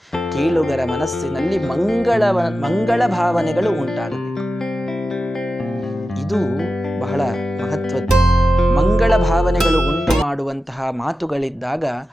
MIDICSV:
0, 0, Header, 1, 4, 480
1, 0, Start_track
1, 0, Key_signature, -1, "major"
1, 0, Tempo, 995025
1, 65, Time_signature, 4, 2, 24, 8
1, 4931, End_track
2, 0, Start_track
2, 0, Title_t, "Steel-string acoustic guitar"
2, 0, Program_c, 0, 25
2, 3911, Note_on_c, 0, 72, 76
2, 4631, Note_off_c, 0, 72, 0
2, 4633, Note_on_c, 0, 76, 84
2, 4854, Note_off_c, 0, 76, 0
2, 4874, Note_on_c, 0, 74, 72
2, 4931, Note_off_c, 0, 74, 0
2, 4931, End_track
3, 0, Start_track
3, 0, Title_t, "Clean electric guitar"
3, 0, Program_c, 1, 27
3, 63, Note_on_c, 1, 41, 50
3, 67, Note_on_c, 1, 53, 44
3, 69, Note_on_c, 1, 60, 35
3, 70, Note_on_c, 1, 69, 50
3, 175, Note_off_c, 1, 53, 0
3, 181, Note_on_c, 1, 53, 41
3, 299, Note_off_c, 1, 60, 0
3, 305, Note_on_c, 1, 60, 38
3, 422, Note_off_c, 1, 69, 0
3, 428, Note_on_c, 1, 69, 42
3, 540, Note_off_c, 1, 53, 0
3, 546, Note_on_c, 1, 53, 47
3, 664, Note_off_c, 1, 60, 0
3, 669, Note_on_c, 1, 60, 46
3, 782, Note_off_c, 1, 53, 0
3, 787, Note_on_c, 1, 53, 46
3, 904, Note_off_c, 1, 60, 0
3, 910, Note_on_c, 1, 60, 42
3, 1000, Note_off_c, 1, 69, 0
3, 1001, Note_off_c, 1, 60, 0
3, 1024, Note_off_c, 1, 41, 0
3, 1026, Note_on_c, 1, 46, 51
3, 1147, Note_off_c, 1, 53, 0
3, 1152, Note_on_c, 1, 53, 41
3, 1274, Note_on_c, 1, 62, 46
3, 1390, Note_on_c, 1, 65, 38
3, 1499, Note_off_c, 1, 53, 0
3, 1504, Note_on_c, 1, 53, 43
3, 1625, Note_off_c, 1, 62, 0
3, 1631, Note_on_c, 1, 62, 46
3, 1743, Note_off_c, 1, 53, 0
3, 1749, Note_on_c, 1, 53, 51
3, 1864, Note_off_c, 1, 62, 0
3, 1870, Note_on_c, 1, 62, 43
3, 1958, Note_off_c, 1, 46, 0
3, 1960, Note_off_c, 1, 65, 0
3, 1961, Note_off_c, 1, 62, 0
3, 1986, Note_on_c, 1, 48, 55
3, 1989, Note_off_c, 1, 53, 0
3, 2107, Note_on_c, 1, 55, 50
3, 2224, Note_on_c, 1, 60, 48
3, 2354, Note_on_c, 1, 64, 39
3, 2460, Note_off_c, 1, 55, 0
3, 2465, Note_on_c, 1, 55, 47
3, 2577, Note_off_c, 1, 60, 0
3, 2583, Note_on_c, 1, 60, 49
3, 2701, Note_on_c, 1, 46, 42
3, 2811, Note_off_c, 1, 46, 0
3, 2813, Note_on_c, 1, 45, 46
3, 2914, Note_off_c, 1, 60, 0
3, 2915, Note_off_c, 1, 55, 0
3, 2919, Note_off_c, 1, 64, 0
3, 2939, Note_off_c, 1, 45, 0
3, 2941, Note_on_c, 1, 43, 51
3, 2944, Note_off_c, 1, 48, 0
3, 3056, Note_on_c, 1, 55, 40
3, 3181, Note_on_c, 1, 59, 50
3, 3302, Note_on_c, 1, 62, 41
3, 3413, Note_off_c, 1, 55, 0
3, 3418, Note_on_c, 1, 55, 46
3, 3534, Note_off_c, 1, 59, 0
3, 3540, Note_on_c, 1, 59, 42
3, 3658, Note_off_c, 1, 55, 0
3, 3663, Note_on_c, 1, 55, 44
3, 3777, Note_off_c, 1, 59, 0
3, 3783, Note_on_c, 1, 59, 37
3, 3876, Note_off_c, 1, 43, 0
3, 3876, Note_off_c, 1, 55, 0
3, 3876, Note_off_c, 1, 59, 0
3, 3876, Note_off_c, 1, 62, 0
3, 3899, Note_on_c, 1, 41, 53
3, 4142, Note_on_c, 1, 53, 51
3, 4388, Note_on_c, 1, 69, 53
3, 4616, Note_off_c, 1, 53, 0
3, 4621, Note_on_c, 1, 53, 46
3, 4840, Note_off_c, 1, 69, 0
3, 4853, Note_off_c, 1, 53, 0
3, 4857, Note_off_c, 1, 41, 0
3, 4859, Note_on_c, 1, 46, 58
3, 4861, Note_on_c, 1, 53, 39
3, 4864, Note_on_c, 1, 62, 42
3, 4867, Note_on_c, 1, 65, 45
3, 4871, Note_on_c, 1, 70, 55
3, 4931, Note_off_c, 1, 46, 0
3, 4931, Note_off_c, 1, 53, 0
3, 4931, Note_off_c, 1, 62, 0
3, 4931, Note_off_c, 1, 65, 0
3, 4931, Note_off_c, 1, 70, 0
3, 4931, End_track
4, 0, Start_track
4, 0, Title_t, "Upright bass"
4, 0, Program_c, 2, 32
4, 3903, Note_on_c, 2, 29, 76
4, 4760, Note_off_c, 2, 29, 0
4, 4862, Note_on_c, 2, 34, 87
4, 4931, Note_off_c, 2, 34, 0
4, 4931, End_track
0, 0, End_of_file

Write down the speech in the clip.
ಕೇಳುಗರ ಮನಸ್ಸಿನಲ್ಲಿ ಮಂಗಳ ಮಂಗಳ ಭಾವನೆಗಳು ಉಂಟಾಗಬೇಕು. ಇದು ಬಹಳ ಮಹತ್ವದ್ದು. ಮಂಗಳ ಭಾವನೆಗಳು ಉಂಟು ಮಾಡುವಂತಹ ಮಾತುಗಳಿದ್ದಾಗ